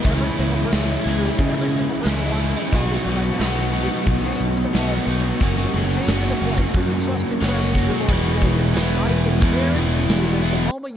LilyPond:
<<
  \new Staff \with { instrumentName = "Overdriven electric guitar" } { \time 4/4 \key e \lydian \tempo 4 = 90 <cis e gis cis' e'>8 <gis cis' e'>8 <e gis cis' e'>8 <gis cis' e'>4. <e gis cis' e'>8 <gis cis' e'>8 | <b, fis b dis' fis'>8 <b dis' fis'>8 <fis b dis' fis'>8 <b dis' fis'>4. <fis b dis' fis'>8 <b dis' fis'>8 | <fis, cis fis ais cis' fis'>8 <fis ais cis' fis'>8 <fis ais cis' fis'>8 <fis ais cis' fis'>4. <fis ais cis' fis'>8 <fis ais cis' fis'>8 | <e, b, e gis b e'>4 <e gis b e'>4 <e, b, e gis b e'>8 <e gis b e'>4 <e gis b e'>8 | }
  \new Staff \with { instrumentName = "Picked electric bass" } { \clef bass \time 4/4 \key e \lydian cis,8 cis,8 cis,8 cis,8 cis4 cis,4 | b,,8 b,,8 b,,4 b,,8 b,,8 b,,8 b,,8 | fis,,8 fis,,8 fis,,8 fis,,8 fis,4 fis,,4 | e,,8 e,,8 e,,8 e,,8 e,8 e,,8 e,,4 | }
  \new DrumStaff \with { instrumentName = "Drums" } \drummode { \time 4/4 <hho bd>4 <hho sn>8. sn16 <hho bd>4 <hho sn>4 | <hho bd>4 <hho sn>4 <hho bd>4 <hho sn>4 | <hho bd>4 <hho sn>8. bd16 <hho bd>4 <hho sn>8 bd8 | <cymc bd>8 <hho bd>8 <hho sn>8 hho8 <hho bd>8 hho8 <hho sn>8 hho8 | }
>>